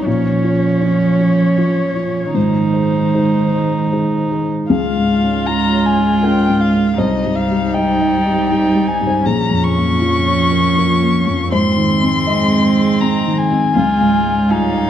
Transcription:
0.05 0.43 A#2 medium
0.05 2.34 F3 medium
0.05 2.35 F3 medium
0.05 2.34 C#4 medium
0.05 2.35 F4 medium
0.05 2.36 C#5 medium
0.05 2.35 C#5 medium
0.44 0.78 F4 soft
0.44 0.78 C#5 soft
0.81 1.15 C#4 soft
0.81 1.16 F4 soft
0.81 1.16 C#5 soft
1.19 1.53 F4 soft
1.19 1.54 C#5 soft
1.57 1.92 C#4 soft
1.57 1.92 F4 soft
1.57 1.92 C#5 soft
1.95 2.31 F4 soft
1.95 2.31 C#5 soft
2.34 2.72 G#2 soft
2.34 4.45 D#3 soft
2.34 4.69 G#3 medium
2.34 4.45 D#4 soft
2.34 4.69 D#4 medium
2.34 4.49 C5 soft
2.34 4.69 C5 medium
2.73 3.09 G#4 soft
2.73 3.09 C5 soft
3.14 3.49 D#4 soft
3.14 3.49 G#4 soft
3.14 3.49 C5 soft
3.53 3.88 G#4 soft
3.53 3.88 C5 soft
3.91 4.27 D#4 soft
3.91 4.27 G#4 soft
3.91 4.27 C5 soft
4.31 4.66 G#4 soft
4.31 4.66 C5 soft
4.70 6.94 C#2 medium
4.70 6.94 G#3 medium
4.70 6.95 G#3 medium
4.70 6.95 F4 medium
4.70 6.18 G#4 medium
4.70 6.94 C#5 medium
4.70 5.48 F5 medium
4.96 5.36 G#2 soft
5.22 5.62 C#4 soft
5.47 5.87 F4 soft
5.47 5.87 A#5 medium
5.73 6.13 C#5 medium
5.86 6.26 G#5 medium
5.98 6.38 F4 soft
6.23 6.64 C#4 medium
6.23 6.94 A#4 medium
6.23 6.62 G5 medium
6.49 6.88 G#2 soft
6.61 7.00 F5 medium
6.74 6.99 C#4 soft
6.98 9.21 C2 medium
6.98 9.25 G3 medium
6.98 9.22 G3 medium
6.98 9.21 D#4 medium
6.98 9.26 D#4 medium
6.98 7.70 C5 medium
6.98 9.25 C5 medium
6.98 7.37 D#5 medium
7.25 7.65 G2 soft
7.35 7.76 F5 medium
7.50 7.90 G3 soft
7.74 8.15 D#4 soft
7.74 7.99 D#5 medium
7.74 8.49 G5 medium
8.01 8.40 D#5 soft
8.25 8.65 G4 soft
8.49 8.90 D#4 medium
8.49 8.89 G5 medium
8.75 9.15 G3 soft
8.87 9.27 G#5 medium
9.00 9.25 G2 soft
9.07 9.24 C5 medium
9.24 11.48 A#1 medium
9.24 11.48 F3 medium
9.24 11.51 A#3 medium
9.24 11.48 C#4 medium
9.24 11.52 F4 medium
9.24 10.72 G#4 medium
9.24 11.51 C#5 medium
9.24 9.65 A#5 medium
9.51 9.91 F2 soft
9.64 11.52 C#6 medium
9.77 10.17 A#3 soft
10.01 10.41 F4 soft
10.26 10.66 C#5 soft
10.51 10.76 A#4 soft
10.77 11.17 F4 soft
10.77 11.48 A#4 medium
11.02 11.42 A#3 soft
11.27 11.52 F2 soft
11.52 13.71 G#2 medium
11.52 13.71 G#3 medium
11.52 13.72 C4 medium
11.52 13.76 C4 medium
11.52 12.23 C5 medium
11.52 13.76 D#5 medium
11.52 14.90 G#5 medium
11.52 13.02 C6 medium
11.77 12.17 D#3 soft
12.03 12.42 C4 soft
12.27 12.67 G#4 soft
12.27 13.71 D#5 medium
12.53 12.92 C5 soft
12.77 13.16 G#4 soft
13.01 13.41 C4 medium
13.01 13.39 A#5 medium
13.27 13.66 D#3 soft
13.38 14.51 G#5 medium
13.51 13.76 C4 soft
13.75 14.90 C#2 medium
13.75 14.53 G#3 medium
13.75 14.90 C#4 medium
13.75 14.52 F4 medium
13.75 14.90 C#5 medium
13.75 14.46 F5 medium
14.01 14.40 G#2 soft
14.26 14.65 G#3 soft
14.49 14.89 G3 medium
14.49 14.90 D#4 medium
14.49 14.90 F4 soft
14.49 14.90 F5 medium
14.49 14.90 G#5 medium
14.75 14.90 C#5 soft

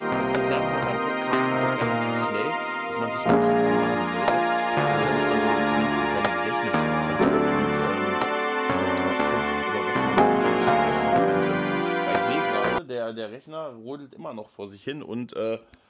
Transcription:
0.00 3.23 D#3 medium
0.00 3.24 G3 medium
0.00 3.25 A#3 medium
0.00 3.31 B3 medium
0.00 3.26 C4 medium
0.00 3.31 F4 medium
0.00 3.27 G4 medium
0.00 3.25 A#4 medium
0.00 3.25 D#5 medium
0.00 1.28 G5 medium
0.00 3.25 C6 medium
0.12 0.96 C2 loud
0.35 cajon slap loud
0.82 cajon bass medium
1.32 1.75 C3 loud
1.32 3.27 F5 medium
1.32 cajon slap soft
1.81 2.24 A#2 medium
1.81 cajon bass medium
3.25 3.94 A#1 loud
3.25 7.17 F3 medium
3.25 7.18 G#3 medium
3.25 7.19 F4 medium
3.25 10.14 D5 medium
3.25 7.19 G#5 medium
3.25 7.19 A#5 medium
3.25 cajon bass loud
3.29 7.19 A#3 medium
3.29 7.20 D4 medium
3.29 7.21 G#4 medium
3.79 cajon slap soft
4.28 cajon slap loud
4.76 6.20 D2 loud
4.76 cajon slap soft
5.03 cajon bass medium
5.25 cajon slap soft
5.75 cajon slap soft
6.25 cajon slap loud
6.73 7.16 D#2 medium
6.73 cajon slap soft
7.19 7.88 D2 loud
7.19 10.12 F#3 medium
7.19 10.13 A3 medium
7.19 10.14 C4 medium
7.19 11.12 F#4 medium
7.19 10.15 A5 medium
7.19 11.12 C6 medium
7.19 cajon bass loud
7.25 10.15 D4 medium
7.25 7.32 G4 medium
7.33 10.19 A4 medium
7.73 cajon slap soft
8.21 cajon slap loud
8.69 9.12 F#2 medium
8.69 cajon bass loud
9.19 9.62 D2 loud
9.19 cajon slap soft
9.69 cajon slap soft
9.95 10.15 C2 medium
10.16 10.41 G#1 loud
10.16 11.15 F#3 medium
10.16 11.16 A#3 medium
10.16 11.16 C4 medium
10.16 11.17 D#4 medium
10.16 11.17 G#4 medium
10.16 11.15 A#4 medium
10.16 11.15 G#5 medium
10.16 10.64 G#5 medium
10.16 cajon slap loud
10.44 10.64 A#1 loud
10.67 11.09 D2 loud
10.67 11.13 F5 medium
10.67 cajon bass medium
11.12 11.81 G1 loud
11.12 12.78 F3 medium
11.12 12.78 G3 medium
11.12 12.78 F4 medium
11.12 12.78 B4 medium
11.12 12.78 G5 medium
11.12 12.78 D6 medium
11.12 cajon bass loud
11.16 12.78 B3 medium
11.16 12.78 D4 medium
11.16 12.78 G4 medium
11.66 cajon slap soft
12.15 cajon slap loud
12.63 12.78 B1 loud
12.63 cajon slap soft

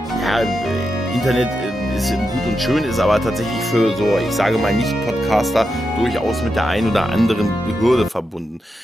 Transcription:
0.04 1.15 C#4 soft
0.04 1.15 F4 soft
0.04 1.16 A#4 soft
0.09 0.58 F#1 medium
0.09 0.55 F#2 soft
0.09 0.58 F#2 medium
0.09 0.36 A#3 soft
0.09 0.36 F4 medium
0.09 0.64 A#4 medium
0.09 0.17 F#5 medium
0.37 0.64 A#3 soft
0.37 0.63 F4 soft
0.37 0.67 F5 medium
0.64 1.14 F#1 soft
0.64 1.11 F#2 soft
0.64 1.14 F#2 medium
0.64 0.91 A#3 soft
0.64 0.91 F4 soft
0.64 1.20 C#5 medium
0.64 1.09 D#5 medium
0.92 1.20 A#3 medium
0.92 1.20 F4 soft
1.07 1.22 F5 medium
1.15 2.25 C4 soft
1.15 2.27 D#4 soft
1.15 2.28 C5 soft
1.20 1.66 C2 soft
1.20 1.70 C2 medium
1.20 1.47 C4 soft
1.20 1.47 D#4 medium
1.20 1.76 D#5 medium
1.20 1.64 F#5 medium
1.48 1.75 C4 soft
1.48 1.74 D#4 soft
1.63 2.03 D#5 medium
1.75 2.22 C2 soft
1.75 2.25 C2 medium
1.75 2.03 C4 soft
1.75 2.02 D#4 medium
1.75 3.40 C5 medium
2.03 2.30 C4 medium
2.03 2.31 D#4 soft
2.03 2.18 F5 medium
2.19 2.24 F#5 medium
2.26 3.37 C4 soft
2.26 3.38 F4 soft
2.26 3.39 A4 soft
2.31 2.81 F1 medium
2.31 2.77 F2 soft
2.31 2.81 F2 medium
2.31 2.58 C4 medium
2.31 2.58 A4 medium
2.31 2.59 F5 medium
2.59 2.86 C4 soft
2.59 2.85 A4 soft
2.59 2.87 D#5 medium
2.87 3.37 F1 medium
2.87 3.34 F2 soft
2.87 3.37 F2 medium
2.87 3.15 C4 soft
2.87 3.14 A4 soft
2.87 3.29 C#5 medium
3.15 3.43 C4 medium
3.15 3.43 A4 soft
3.31 3.36 D#5 medium
3.38 4.49 C#4 soft
3.38 4.50 F4 soft
3.38 4.51 A#4 soft
3.43 3.93 A#1 medium
3.43 3.90 A#2 soft
3.43 3.93 A#2 medium
3.43 3.70 C#4 soft
3.43 3.69 A#4 soft
3.43 4.00 C#5 medium
3.43 3.85 F5 medium
3.70 3.97 C#4 soft
3.70 3.97 A#4 soft
3.86 3.98 C#5 medium
3.99 4.49 A#1 medium
3.99 4.46 A#2 soft
3.99 4.49 A#2 medium
3.99 4.26 C#4 medium
3.99 4.25 A#4 soft
3.99 5.67 A#4 medium
3.99 4.29 D#5 medium
4.27 4.54 C#4 soft
4.27 4.54 A#4 medium
4.27 4.44 C#5 medium
4.42 4.54 D#5 medium
4.51 5.04 C#2 medium
4.51 5.05 C#2 medium
4.51 5.62 C#4 soft
4.51 5.62 F4 soft
4.51 5.63 A#4 soft
4.51 4.84 F5 medium
4.55 5.02 C#2 soft
4.55 4.82 C#4 medium
4.55 4.82 A#4 medium
4.83 5.10 C#4 soft
4.83 5.10 A#4 soft
4.83 5.12 D#5 medium
5.11 5.60 C#2 medium
5.11 5.60 C#2 soft
5.11 5.58 C#2 soft
5.11 5.37 C#4 soft
5.11 5.38 A#4 soft
5.11 5.55 C#5 medium
5.39 5.66 C#4 soft
5.39 5.67 A#4 soft
5.54 5.68 F5 medium
5.63 6.74 C4 soft
5.63 6.75 D#4 soft
5.63 6.76 F#4 soft
5.67 6.17 D#2 soft
5.67 6.17 D#2 medium
5.67 6.14 D#2 soft
5.67 5.94 C4 soft
5.67 5.94 F#4 soft
5.67 6.22 G#4 medium
5.67 6.12 F#5 medium
5.95 6.22 C4 soft
5.95 6.22 F#4 soft
6.10 6.23 F5 medium
6.23 6.73 D#2 medium
6.23 6.71 D#2 soft
6.23 6.50 C4 medium
6.23 6.50 F#4 soft
6.23 6.80 F#4 soft
6.23 6.51 D#5 medium
6.51 6.79 C4 soft
6.51 6.79 F#4 soft
6.51 6.79 C#5 medium
6.76 7.88 A#3 soft
6.76 7.07 A#3 soft
6.76 7.88 C4 soft
6.76 7.89 F4 soft
6.80 7.30 F1 medium
6.80 7.27 F2 soft
6.80 7.30 F2 soft
6.80 7.07 F4 medium
6.80 8.08 F4 medium
6.80 7.38 C#5 medium
7.08 7.36 A#3 soft
7.08 7.35 F4 soft
7.36 7.86 F1 soft
7.36 7.83 F2 soft
7.36 7.87 F2 soft
7.36 7.64 A#3 soft
7.36 7.64 F4 soft
7.36 8.08 C5 medium
7.65 7.93 A#3 soft
7.65 7.91 F4 soft
7.89 8.08 A3 soft
7.89 8.08 C4 soft
7.89 8.08 F4 soft
7.93 8.08 F1 soft
7.93 8.08 F2 soft
7.93 8.08 A3 soft
7.93 8.08 F4 soft

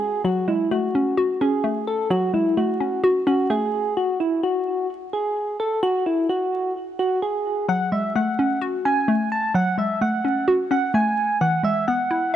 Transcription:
0.00 0.24 G#3 medium
0.00 0.25 C#4 medium
0.00 0.24 E4 loud
0.00 0.22 G#4 medium
0.24 1.41 F#3 medium
0.24 0.46 F#4 loud
0.48 1.64 G#3 medium
0.48 0.69 E4 medium
0.71 1.63 A3 medium
0.71 1.15 F#4 medium
0.95 1.40 C#4 medium
1.17 2.34 F#4 loud
1.41 2.57 C#4 medium
1.41 1.85 G#4 medium
1.64 2.56 A3 medium
1.87 2.08 A4 medium
2.10 3.27 F#3 loud
2.10 2.32 F#4 loud
2.33 3.50 G#3 medium
2.33 2.55 E4 medium
2.57 3.49 A3 medium
2.57 3.01 F#4 medium
2.80 3.26 C#4 medium
3.04 3.97 F#4 loud
3.27 3.97 C#4 medium
3.27 3.48 F#4 medium
3.50 3.97 A3 medium
3.50 3.94 G#4 medium
3.97 4.18 F#4 medium
4.20 4.41 E4 medium
4.43 4.87 F#4 medium
5.13 5.57 G#4 medium
5.60 5.81 A4 medium
5.83 6.04 F#4 loud
6.06 6.27 E4 medium
6.29 6.73 F#4 medium
6.99 7.20 F#4 medium
7.22 7.66 G#4 medium
7.69 8.85 F#3 medium
7.69 7.90 F#5 loud
7.92 9.08 G#3 medium
7.92 8.13 E5 medium
8.15 9.07 A3 medium
8.15 8.59 F#5 medium
8.39 8.84 C#4 medium
8.61 9.78 F#4 loud
8.85 10.02 C#4 medium
8.85 9.29 G#5 medium
9.08 10.00 A3 medium
9.32 9.53 A5 medium
9.54 10.71 F#3 loud
9.54 9.76 F#5 loud
9.78 10.94 G#3 medium
9.78 9.99 E5 medium
10.01 10.93 A3 medium
10.01 10.45 F#5 medium
10.24 10.70 C#4 medium
10.48 11.41 F#4 loud
10.71 11.41 C#4 medium
10.71 10.92 F#5 medium
10.94 11.41 A3 medium
10.94 11.38 G#5 medium
11.41 12.36 E3 loud
11.41 11.62 F#5 medium
11.63 12.36 G#3 medium
11.63 11.85 E5 medium
11.88 12.36 B3 medium
11.88 12.31 F#5 medium
12.11 12.36 E4 medium

